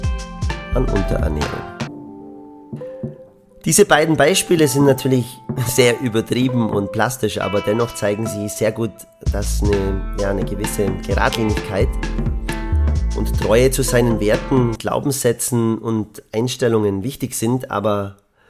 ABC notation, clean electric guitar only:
X:1
M:4/4
L:1/16
Q:"Swing 16ths" 1/4=130
K:Am
V:1 name="Clean electric guitar"
c4 d4 G4 F4 | D G A8- A2 z4 | z4 G4 A8 | D G8- G2 z4 z |
E8 z8 | z4 A,8 C4 | G, C D8- D2 A,4- | A,6 z6 [G,A,]4 |]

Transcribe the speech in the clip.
an Unterernährung. Diese beiden Beispiele sind natürlich sehr übertrieben und plastisch, aber dennoch zeigen sie sehr gut, dass eine, ja, eine gewisse Geradlinigkeit und Treue zu seinen Werten, Glaubenssätzen und Einstellungen wichtig sind, aber